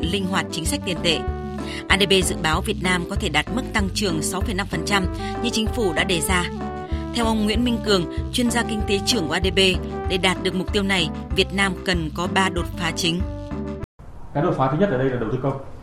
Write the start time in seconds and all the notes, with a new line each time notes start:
Already playing: B3
0.02 G2, bombo low, cowbell, long guiro
0.19 D4, high conga
0.33 B3 D4 G4, bombo rim, high conga, short guiro
0.49 E4, short guiro
0.65 G2 D4, bombo low, cowbell, long guiro
0.82 D4
0.96 D2 B3 D4 G4, bombo rim, high conga, low timbale, short guiro
1.12 F#4, short guiro
1.27 D2, bombo low, cowbell, long guiro
1.43 high conga
1.58 A3 D4 E4 F#4, bombo rim, high conga, short guiro
1.74 short guiro
1.89 D2 D4, bombo low, bombo rim, cowbell, high conga, long guiro
2.20 A1 A3 C4 D4 F#4, bombo low, bombo rim, high conga, low conga, low timbale, short guiro
2.36 short guiro
2.51 C2, bombo low, cowbell, high conga, long guiro
2.68 high conga
2.83 C4 E4 G4, bombo rim, high conga, short guiro
2.99 short guiro
3.15 C2, bombo low, bombo rim, cowbell, high conga, long guiro
3.46 A1 C4 E4 F#4, bombo rim, high conga, short guiro
3.63 short guiro
3.78 G1, bombo low, cowbell, long guiro
3.94 high conga
4.09 B3 D4 G4, bombo rim, high conga, short guiro
4.25 short guiro
4.41 G1, bombo low, bombo rim, cowbell, long guiro
4.72 D2 B3 D4 G4, bombo rim, low conga, short guiro
4.88 E4, low conga, short guiro
5.03 G1, bombo low, cowbell, high conga, long guiro
5.19 G4, high conga
5.35 B3 D4 G4, bombo rim, high conga, short guiro
5.51 A4, short guiro
5.65 G1 G4, bombo low, bombo rim, cowbell, high conga, long guiro
5.81 G4
5.97 D2 B3 D4 G4, bombo rim, high conga, short guiro
6.11 A4, short guiro
6.29 D2, bombo low, cowbell, long guiro
6.46 high conga
6.57 F#4, short guiro
6.61 A3 D4 F#4, bombo rim, high conga
6.76 low conga, short guiro
6.88 D2 E4, bombo low, long guiro
6.92 cowbell
7.20 A1 A3 D4, bombo low, high conga, low conga, short guiro
7.24 E4, bombo rim
7.35 C4
7.39 short guiro
7.54 C2, bombo low, cowbell, high conga, long guiro
7.65 D4
7.70 high conga
7.84 C4 E4 G4, bombo rim, high conga, short guiro
7.97 E4, short guiro
8.16 C2, bombo low, cowbell, high conga, long guiro
8.45 D2 C4 D4 E4 F#4, bombo rim, high conga, short guiro
8.61 G4, short guiro
8.79 G1, bombo low, cowbell, high conga, long guiro
8.95 high conga
9.10 B3 D4 G4, bombo rim, high conga, short guiro
9.26 low conga, short guiro
9.42 G1, bombo low, cowbell, high conga, long guiro
9.58 high conga, high timbale
9.73 D2 B3 D4 G4, bombo low, bombo rim, high conga, low conga, high timbale, short guiro
9.89 G4, low timbale, short guiro
10.04 G1, bombo low, high conga, high timbale, long guiro
10.22 E4
10.36 B3 D4 G4, bombo rim, high conga, high timbale, short guiro
10.52 E4, high timbale, short guiro
10.68 G1 D4, bombo low, bombo rim, high conga, high timbale, long guiro
10.84 D4
10.99 D2 B3 D4 A4, bombo rim, high conga, high timbale, short guiro
11.15 high timbale, short guiro
11.30 C2 C4, bombo low, high conga, high timbale, long guiro
11.62 C4 E4 G4, bombo rim, high conga, high timbale, short guiro
11.77 high timbale, short guiro
11.93 C2, bombo low, bombo rim, high conga, high timbale, long guiro
12.10 high conga
12.25 G2 C4 E4 G4, bombo rim, high conga, high timbale, short guiro
12.41 E4, high timbale, short guiro
12.57 G1 E4, bombo low, high conga, high timbale, long guiro
12.73 D4, high conga
12.87 B3 D4 G4, bombo rim, high conga, high timbale, short guiro
13.03 B3, high timbale, short guiro
13.19 G1 D4, bombo low, high conga, high timbale, long guiro
13.51 D2 B3 D4 G4, bombo rim, high conga, high timbale, short guiro
13.65 D4, high timbale, short guiro
13.80 E4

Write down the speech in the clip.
linh hoạt chính sách tiền tệ. ADB dự báo Việt Nam có thể đạt mức tăng trưởng 6,5% như chính phủ đã đề ra. Theo ông Nguyễn Minh Cường, chuyên gia kinh tế trưởng của ADB, để đạt được mục tiêu này, Việt Nam cần có 3 đột phá chính. Cái đột phá thứ nhất ở đây là đầu tư công.